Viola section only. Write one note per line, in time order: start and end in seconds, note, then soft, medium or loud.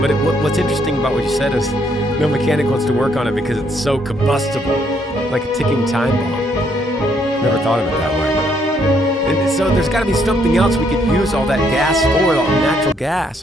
0.09 1.10 B3 soft
0.09 1.10 G#4 soft
1.11 3.95 B3 soft
1.11 3.94 G#4 soft
4.20 4.28 G#4 soft
4.20 4.28 D#5 soft
4.68 4.76 G#4 soft
4.68 4.76 D#5 soft
5.15 5.24 G#4 soft
5.15 5.23 D#5 soft
5.62 5.70 G#4 soft
5.62 5.70 D#5 soft
6.09 6.17 G#4 soft
6.09 6.17 D#5 soft
6.55 6.63 G#4 soft
6.55 6.63 D#5 soft
7.00 7.08 G#4 soft
7.00 7.08 D#5 soft
7.45 7.53 G#4 soft
7.45 7.53 D#5 soft
7.91 7.99 A#4 soft
7.91 7.99 C#5 soft
8.37 8.45 A#4 soft
8.37 8.45 C#5 soft
8.81 8.89 A#4 soft
8.81 8.89 C#5 soft
9.25 9.33 A#4 soft
9.25 9.33 C#5 soft
9.68 9.76 G#4 soft
9.68 9.76 D#5 soft
10.12 10.20 G#4 soft
10.12 10.21 D#5 soft
10.58 10.66 G#4 soft
10.58 10.66 D#5 soft
11.08 11.17 G#4 soft
11.08 11.16 D#5 soft
11.58 11.66 G#4 soft
11.58 11.66 C#5 soft
12.03 12.11 G#4 soft
12.03 12.12 C#5 soft
12.46 12.55 G#4 soft
12.46 12.54 C#5 soft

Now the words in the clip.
But it, what, what's interesting about what you said is no mechanic wants to work on it because it's so combustible, like a ticking time bomb. Never thought of it that way. And so there's got to be something else we could use all that gas for, all natural gas.